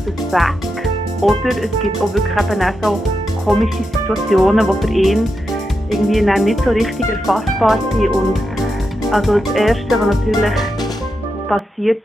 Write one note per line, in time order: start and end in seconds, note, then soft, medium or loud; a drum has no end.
0.07 0.35 E2 medium
0.18 0.40 A3 medium
0.18 0.40 D4 medium
0.18 0.40 F4 medium
0.18 cross-stick medium
0.18 closed hi-hat medium
0.29 closed hi-hat medium
0.40 0.58 F2 loud
0.40 kick loud
0.40 closed hi-hat medium
0.62 0.72 F2 medium
0.62 0.69 A3 medium
0.62 0.69 C4 medium
0.62 0.69 F4 medium
0.62 cross-stick medium
0.62 closed hi-hat medium
0.73 0.93 A3 medium
0.73 0.93 C4 medium
0.73 0.94 F4 medium
0.73 closed hi-hat medium
0.84 1.21 F2 medium
0.84 1.30 A4 medium
0.84 kick medium
0.84 closed hi-hat medium
1.06 1.13 A3 medium
1.06 1.13 C4 medium
1.06 1.14 F4 medium
1.06 closed hi-hat medium
1.17 1.37 A3 medium
1.17 1.37 C4 medium
1.17 1.38 E4 medium
1.17 closed hi-hat medium
1.28 1.47 F2 medium
1.28 1.74 C5 loud
1.28 kick loud
1.28 closed hi-hat medium
1.49 1.79 F2 medium
1.49 1.77 A3 medium
1.49 1.77 C4 medium
1.49 1.77 F4 medium
1.49 cross-stick medium
1.49 closed hi-hat medium
1.62 closed hi-hat medium
1.73 2.16 A4 medium
1.73 kick medium
1.73 closed hi-hat medium
1.84 2.11 F2 loud
1.93 2.21 A3 medium
1.93 2.21 C4 medium
1.93 2.22 F4 medium
1.93 cross-stick medium
1.93 closed hi-hat medium
2.06 closed hi-hat medium
2.17 2.35 F2 loud
2.17 2.58 A4 medium
2.17 kick loud
2.17 closed hi-hat medium
2.39 2.49 F2 medium
2.39 2.46 A3 medium
2.39 2.46 C4 medium
2.39 2.46 F4 medium
2.39 cross-stick medium
2.39 closed hi-hat medium
2.50 2.70 A3 medium
2.50 2.70 C4 medium
2.50 2.71 G4 medium
2.50 closed hi-hat medium
2.61 2.98 F2 medium
2.61 kick medium
2.61 closed hi-hat medium
2.82 2.90 A3 medium
2.82 2.90 C4 medium
2.82 2.90 E4 loud
2.82 cross-stick medium
2.82 closed hi-hat medium
2.94 3.14 A3 medium
2.94 3.15 C4 medium
2.94 3.15 F4 medium
2.94 closed hi-hat medium
3.05 3.24 F2 medium
3.05 3.51 A4 medium
3.05 kick loud
3.05 closed hi-hat medium
3.27 3.55 F2 medium
3.27 3.54 A3 medium
3.27 3.54 C4 medium
3.27 3.55 E4 medium
3.27 cross-stick medium
3.27 closed hi-hat medium
3.39 closed hi-hat medium
3.49 3.95 C5 medium
3.49 kick medium
3.49 closed hi-hat medium
3.61 3.88 D#2 medium
3.72 3.94 A3 medium
3.72 3.94 C4 medium
3.72 3.94 F4 medium
3.72 cross-stick medium
3.72 closed hi-hat medium
3.83 closed hi-hat medium
3.93 4.12 D2 loud
3.93 4.17 D5 loud
3.93 kick loud
3.93 closed hi-hat medium
4.16 4.26 D2 medium
4.16 4.23 A3 medium
4.16 4.23 D4 medium
4.16 4.23 F4 medium
4.16 4.24 C5 medium
4.16 cross-stick medium
4.16 closed hi-hat medium
4.26 4.47 A3 medium
4.26 4.48 D4 medium
4.26 4.48 F4 medium
4.26 4.32 C5 medium
4.26 closed hi-hat medium
4.33 4.39 C5 medium
4.38 4.74 D2 loud
4.38 4.46 C5 medium
4.38 kick medium
4.38 closed hi-hat medium
4.47 4.52 C5 medium
4.54 4.59 C5 medium
4.60 4.67 A3 medium
4.60 4.67 D4 medium
4.60 4.67 F4 medium
4.60 4.67 C5 medium
4.60 closed hi-hat medium
4.68 4.91 A3 medium
4.68 4.92 D4 medium
4.68 4.92 G4 medium
4.68 4.75 C5 medium
4.68 closed hi-hat medium
4.82 5.00 D2 loud
4.82 kick loud
4.82 closed hi-hat medium
5.03 5.31 D2 medium
5.03 5.31 A3 medium
5.03 5.31 D4 medium
5.03 5.31 F4 loud
5.03 cross-stick medium
5.03 closed hi-hat medium
5.15 closed hi-hat medium
5.26 kick medium
5.26 closed hi-hat medium
5.37 5.64 D2 loud
5.48 5.75 A3 medium
5.48 5.75 D4 medium
5.48 5.75 G4 loud
5.48 cross-stick medium
5.48 closed hi-hat medium
5.59 closed hi-hat medium
5.69 5.88 D2 loud
5.69 kick loud
5.69 closed hi-hat medium
5.92 6.02 D2 medium
5.92 5.99 A3 medium
5.92 5.99 D4 medium
5.92 6.00 F4 loud
5.92 cross-stick medium
5.92 closed hi-hat medium
6.03 6.23 A3 medium
6.03 6.24 D4 medium
6.03 6.24 F4 medium
6.03 closed hi-hat medium
6.14 6.51 D2 medium
6.14 kick medium
6.14 closed hi-hat medium
6.36 6.43 A3 medium
6.36 6.43 D4 medium
6.36 6.44 F4 loud
6.36 closed hi-hat medium
6.47 6.67 A3 medium
6.47 6.68 D4 medium
6.47 6.68 E4 medium
6.47 closed hi-hat medium
6.58 6.77 D2 loud
6.58 6.99 C5 medium
6.58 kick loud
6.58 closed hi-hat medium
6.80 7.08 D2 loud
6.80 7.07 A3 medium
6.80 7.08 D4 medium
6.80 7.08 F4 medium
6.80 cross-stick medium
6.80 closed hi-hat medium
6.92 closed hi-hat medium
7.02 7.48 F5 loud
7.02 kick medium
7.02 closed hi-hat medium
7.15 7.41 D2 medium
7.24 7.47 A3 medium
7.24 7.47 D4 medium
7.24 7.47 E4 medium
7.24 cross-stick medium
7.24 closed hi-hat medium
7.36 closed hi-hat medium
7.47 7.65 G1 loud
7.47 7.70 G5 loud
7.47 kick loud
7.47 closed hi-hat medium
7.69 7.78 G1 medium
7.69 7.76 A#3 medium
7.69 7.76 D4 medium
7.69 7.76 G4 medium
7.69 7.76 C5 medium
7.69 cross-stick medium
7.69 closed hi-hat medium
7.77 8.00 A#3 medium
7.77 8.00 D4 medium
7.77 7.83 C5 medium
7.77 closed hi-hat medium
7.82 8.01 E4 medium
7.82 7.90 C5 medium
7.91 8.28 G1 loud
7.91 7.98 C5 medium
7.91 kick medium
7.91 closed hi-hat medium
7.99 8.06 C5 medium
8.07 8.12 C5 medium
8.13 8.20 A#3 medium
8.13 8.20 D4 medium
8.13 8.20 G4 medium
8.13 8.21 C5 medium
8.13 closed hi-hat medium
8.22 8.44 A#3 medium
8.22 8.44 D4 medium
8.22 8.45 G4 medium
8.22 8.28 C5 medium
8.22 closed hi-hat medium
8.35 8.54 G1 loud
8.35 kick loud
8.35 closed hi-hat medium
8.57 8.85 G1 loud
8.57 8.84 A#3 medium
8.57 8.84 D4 medium
8.57 8.84 G4 loud
8.57 cross-stick medium
8.57 closed hi-hat medium
8.69 closed hi-hat medium
8.80 kick medium
8.80 closed hi-hat medium
8.91 9.18 G1 loud
9.01 9.28 A#3 loud
9.01 9.28 D4 medium
9.01 9.28 G4 loud
9.01 cross-stick medium
9.01 closed hi-hat medium
9.13 closed hi-hat medium
9.24 9.42 G1 loud
9.24 kick loud
9.24 closed hi-hat medium
9.45 9.55 G1 medium
9.45 9.52 A#3 medium
9.45 9.52 D4 medium
9.45 9.53 G4 medium
9.45 9.92 D5 medium
9.45 cross-stick medium
9.45 closed hi-hat medium
9.56 9.76 A#3 medium
9.56 9.77 D4 medium
9.56 9.77 G4 medium
9.56 closed hi-hat medium
9.67 10.04 G1 loud
9.67 kick loud
9.67 closed hi-hat medium
9.89 9.96 A#3 medium
9.89 9.96 D4 medium
9.89 9.97 G4 medium
9.89 10.35 A#4 medium
9.89 cross-stick medium
9.89 closed hi-hat medium
10.00 10.21 A#3 medium
10.00 10.21 D4 medium
10.00 10.21 G4 medium
10.00 closed hi-hat medium
10.12 10.30 G1 loud
10.12 kick loud
10.12 closed hi-hat medium
10.33 10.62 G1 medium
10.33 10.60 A#3 medium
10.33 10.60 D4 medium
10.33 10.61 G4 medium
10.33 10.57 F5 medium
10.33 cross-stick loud
10.33 closed hi-hat medium
10.46 closed hi-hat medium
10.56 10.97 D5 medium
10.56 kick medium
10.56 snare medium
10.67 10.94 A1 medium
10.77 11.00 A#3 medium
10.77 11.00 D4 medium
10.77 11.00 G4 medium
10.77 snare medium
10.90 snare medium
11.00 11.10 D2 medium
11.00 11.23 C5 medium
11.11 11.57 D2 medium
11.22 11.29 A3 medium
11.22 11.29 D4 medium
11.22 11.30 F4 medium
11.22 11.30 D5 medium
11.31 11.53 A3 medium
11.31 11.54 D4 medium
11.31 11.54 G4 medium
11.31 11.37 D5 soft
11.38 11.44 D5 medium
11.45 11.52 D5 medium
11.53 11.59 D5 medium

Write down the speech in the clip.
das weg. Oder es gibt auch wirklich eben auch so komische Situationen, die für ihn irgendwie nicht so richtig erfassbar sind. Und also das Erste, was natürlich passiert